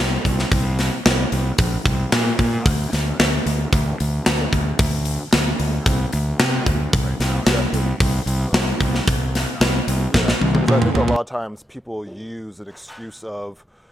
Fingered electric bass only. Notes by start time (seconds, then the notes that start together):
Already playing: C2
0.25 C2
0.52 C2
1.06 C2
1.32 C2
1.59 A#1
1.86 C2
2.12 A#2
2.39 A#2
2.66 D2
2.93 D2
3.20 D2
3.46 D2
3.73 D2
4.00 D2
4.27 D2
4.53 D2
4.79 D2
5.33 D2
5.60 D2
5.86 C2
6.13 D2
6.40 C3
6.67 D2
6.94 C2
7.20 C2
7.46 C2
7.73 C2
8.01 C2
8.26 C2
8.53 C2
8.81 C2
9.08 C2
9.60 C2
9.87 C2
10.14 A#1
10.41 C2
10.68 A#2
10.94 A#2